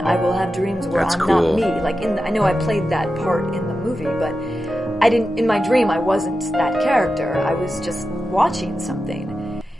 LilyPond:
<<
  \new Staff \with { instrumentName = "Grand piano" } { \time 3/4 \key aes \major \tempo 4 = 76 <des'' g''>2 <des'' f''>8 <c'' ees''>8 | <bes' des''>8. <aes' c''>16 <g' bes'>4 <bes' des''>8. <c'' ees''>16~ | <c'' ees''>8. <f'' aes''>16 <ees'' aes''>4 <c'' f''>16 <c'' ees''>8. | <aes' des''>2~ <aes' des''>8 r8 | }
  \new Staff \with { instrumentName = "Grand piano" } { \clef bass \time 3/4 \key aes \major bes,8 f8 des'8 f8 bes8 f8 | ees,8 bes,8 g8 bes,8 ees8 bes,8 | aes,8 ees8 ees'8 ees8 c'8 ees8 | des,8 aes,8 f8 aes,8 des8 aes,8 | }
>>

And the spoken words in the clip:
I will have dreams where That's I'm cool. not me. Like in, the, I know I played that part in the movie, but I didn't. In my dream, I wasn't that character. I was just watching something.